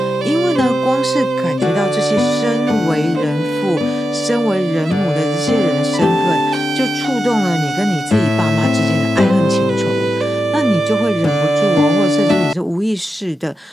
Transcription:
0.00 1.62 C3 medium
0.00 1.73 G3 medium
0.00 0.57 C4 medium
0.00 1.62 E4 medium
0.00 0.23 C5 medium
0.21 0.57 D5 medium
0.56 1.73 C4 soft
0.56 1.59 C5 medium
1.59 4.91 D3 medium
1.59 4.92 F#4 medium
1.59 2.69 D5 medium
2.17 3.79 B3 soft
2.67 6.01 A3 soft
2.67 3.15 F#5 medium
3.16 3.24 C5 soft
3.23 3.79 B4 medium
3.77 5.03 B3 soft
3.77 4.84 D5 medium
4.85 4.92 E5 medium
4.91 8.11 D3 medium
4.91 5.95 D5 medium
5.47 6.01 C4 soft
5.93 6.00 B5 medium
5.99 9.17 A3 soft
5.99 8.63 C4 soft
5.99 9.18 G4 medium
5.99 6.54 A5 medium
6.52 7.06 G5 medium
7.04 8.12 F#5 medium
8.10 11.24 A2 medium
8.10 9.18 E5 medium
8.63 9.17 C4 medium
9.17 11.36 G3 medium
9.17 11.36 C4 medium
9.17 11.36 G4 medium
9.17 9.24 C5 medium
9.23 9.32 B4 medium
9.30 9.71 C5 medium
9.69 10.22 B4 medium
10.21 11.25 D5 medium
11.24 12.53 D3 medium
11.24 12.32 D5 loud
11.77 12.29 D4 medium
12.29 12.53 A3 medium
12.29 12.53 D4 medium
12.29 12.53 F#4 medium
12.29 12.53 E5 medium

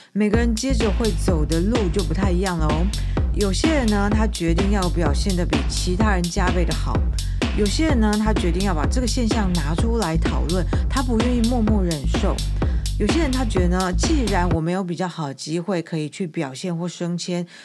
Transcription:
0.34 0.44 A1 medium
0.34 kick loud
0.57 open hi-hat loud
0.70 1.01 A1 loud
0.80 kick medium
0.80 snare loud
1.04 1.36 G1 medium
1.04 open hi-hat loud
1.28 kick loud
1.41 1.71 G1 medium
1.52 open hi-hat loud
1.75 kick loud
1.75 snare loud
1.88 2.19 G1 medium
1.99 open hi-hat medium
2.23 2.33 A1 loud
2.23 kick loud
2.46 open hi-hat loud
2.59 2.90 A1 medium
2.69 kick loud
2.69 snare loud
2.93 3.25 F#1 medium
2.93 open hi-hat loud
3.17 kick loud
3.30 3.60 F#1 medium
3.41 open hi-hat loud
3.64 kick loud
3.64 snare loud
3.77 4.08 F#1 medium
3.88 open hi-hat loud
4.12 4.22 A1 medium
4.12 kick loud
4.35 open hi-hat loud
4.48 4.79 A1 medium
4.58 kick loud
4.58 snare loud
4.82 5.14 G1 medium
4.82 open hi-hat loud
5.06 kick loud
5.19 5.49 G1 medium
5.30 open hi-hat loud
5.53 kick loud
5.53 snare loud
5.66 5.97 G1 medium
5.77 open hi-hat loud
6.00 6.10 A1 medium
6.00 kick loud
6.24 open hi-hat loud
6.37 6.67 A1 medium
6.47 kick loud
6.47 snare loud
6.71 7.03 F#1 medium
6.71 snare soft
6.71 open hi-hat loud
6.95 kick loud
7.08 7.38 F#1 medium
7.19 open hi-hat loud
7.42 kick loud
7.42 snare loud
7.55 7.86 F#1 medium
7.66 open hi-hat loud
7.89 7.99 A1 medium
7.89 kick loud
8.13 open hi-hat loud
8.26 8.56 A1 medium
8.36 kick loud
8.36 snare loud
8.60 8.92 G1 medium
8.60 open hi-hat loud
8.84 kick loud
8.97 9.27 G1 medium
9.08 open hi-hat loud
9.31 kick loud
9.31 snare loud
9.44 9.75 G1 medium
9.55 open hi-hat loud
9.78 9.88 A1 medium
9.78 kick loud
10.02 open hi-hat loud
10.15 10.45 A1 loud
10.25 kick medium
10.25 snare loud
10.49 10.81 F#1 medium
10.49 open hi-hat medium
10.73 kick loud
10.86 11.16 F#1 medium
10.97 open hi-hat loud
11.20 kick loud
11.20 snare loud
11.33 11.64 F#1 medium
11.44 open hi-hat medium
11.67 11.77 A1 medium
11.67 kick loud
11.91 open hi-hat loud
12.04 12.35 A1 medium
12.14 kick loud
12.14 snare loud
12.38 12.70 G1 medium
12.38 open hi-hat loud
12.62 kick loud
12.75 13.05 G1 medium
12.86 open hi-hat loud
13.09 kick loud
13.09 snare loud
13.22 13.53 G1 medium
13.33 open hi-hat medium
13.57 13.66 A1 medium
13.57 kick loud
13.80 open hi-hat loud
13.93 14.24 A1 medium
14.03 kick loud
14.03 snare loud
14.27 14.56 F#1 medium
14.27 snare soft
14.27 open hi-hat loud
14.51 kick loud

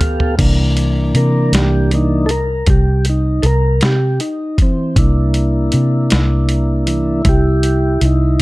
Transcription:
0.00 0.35 B3 medium
0.00 0.35 G4 medium
0.00 0.36 A4 medium
0.00 0.35 F5 medium
0.00 closed hi-hat medium
0.00 floor tom medium
0.20 floor tom medium
0.38 1.11 C2 medium
0.38 1.91 E3 soft
0.38 1.92 A#3 soft
0.38 1.92 D4 medium
0.38 kick loud
0.38 closed hi-hat medium
0.38 crash medium
0.77 closed hi-hat medium
1.14 1.50 C3 medium
1.14 1.53 A#4 medium
1.14 closed hi-hat medium
1.52 2.64 C2 medium
1.52 1.91 G4 medium
1.52 snare loud
1.52 closed hi-hat medium
1.91 2.27 E3 soft
1.91 2.27 A#3 soft
1.91 2.27 D4 soft
1.91 2.30 D#4 medium
1.91 closed hi-hat medium
2.26 2.31 A4 medium
2.26 closed hi-hat medium
2.31 2.67 A#4 medium
2.67 3.40 C2 medium
2.67 3.06 G4 medium
2.67 kick medium
2.67 closed hi-hat medium
3.05 closed hi-hat medium
3.09 3.45 D#4 medium
3.43 3.79 C2 medium
3.43 3.47 A4 medium
3.43 3.82 A#4 medium
3.43 closed hi-hat medium
3.81 4.18 C3 medium
3.81 snare loud
3.81 closed hi-hat medium
3.85 4.21 G4 medium
4.20 4.58 D#4 medium
4.20 closed hi-hat soft
4.58 4.96 E3 medium
4.58 kick medium
4.58 closed hi-hat medium
4.62 4.98 C4 medium
4.96 5.69 C2 medium
4.96 6.87 A#3 soft
4.96 6.88 D4 medium
4.96 8.41 E4 medium
4.96 kick loud
4.96 closed hi-hat medium
5.34 closed hi-hat medium
5.72 6.09 C3 medium
5.72 closed hi-hat medium
6.10 7.22 C2 medium
6.10 snare loud
6.10 closed hi-hat medium
6.49 closed hi-hat medium
6.87 7.22 E3 soft
6.87 7.22 A#3 soft
6.87 7.23 D4 medium
6.87 closed hi-hat medium
7.25 7.98 C2 loud
7.25 kick medium
7.25 closed hi-hat medium
7.29 8.01 G4 medium
7.63 closed hi-hat medium
8.01 8.37 C2 medium
8.01 8.41 D#4 medium
8.01 closed hi-hat medium

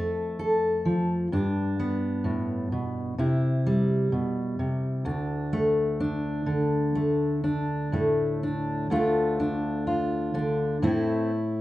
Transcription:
0.00 1.27 F2 medium
0.00 1.27 A3 soft
0.00 0.38 A4 medium
0.39 1.27 A4 medium
0.85 1.27 F3 medium
1.32 3.13 G2 medium
1.32 3.13 D4 soft
1.80 3.13 B3 medium
2.24 2.71 A2 medium
2.72 3.18 B2 medium
3.18 4.12 C3 medium
3.18 5.00 E4 medium
3.66 5.06 G3 medium
4.12 4.59 B2 medium
4.59 5.06 C3 medium
5.05 8.89 D2 medium
5.05 5.99 D4 soft
5.53 6.94 A3 medium
6.00 7.42 D4 medium
6.46 10.33 D3 medium
6.95 7.92 A3 medium
7.44 8.42 D4 soft
7.92 8.91 A2 medium
7.92 8.86 A3 soft
8.43 8.86 D4 soft
8.90 10.81 D2 medium
8.90 10.76 A3 soft
8.90 9.38 D4 medium
8.90 9.86 F4 medium
9.40 10.33 D4 medium
9.87 10.77 F4 medium
10.34 10.82 D3 medium
10.34 10.77 D4 soft
10.82 11.61 A2 medium
10.82 11.61 A3 soft
10.82 11.30 C4 medium
10.82 11.61 E4 medium

